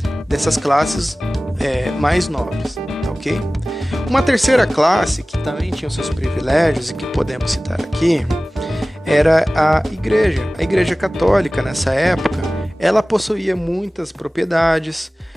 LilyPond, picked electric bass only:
\new Staff \with { instrumentName = "Picked electric bass" } { \clef bass \time 4/4 \key f \mixolydian \tempo 4 = 116 f,,16 r8 a,,16 r8. aes,,16 r16 a,,16 r16 f,,16 r16 a,,16 r16 e,,16 | f,,16 r8 a,,16 r8. aes,,16 r16 a,,16 f,,16 a,,16 r16 f,,16 ees,,16 e,,16 | f,,16 r8 a,,16 r8. aes,,16 r16 a,,16 r16 f,,16 r16 a,,16 r16 e,,16 | f,,16 r8 a,,16 r8. aes,,16 r16 a,,16 r16 f,,16 r16 a,,16 r16 e,,16 |
f,,16 r8 a,,16 r8. aes,,16 r16 a,,16 r16 f,,16 r16 a,,16 r16 e,,16 | f,,16 r8 a,,16 r8. aes,,16 r16 a,,16 r16 f,,16 r16 a,,16 r16 e,,16 | f,,8 r2. r8 | }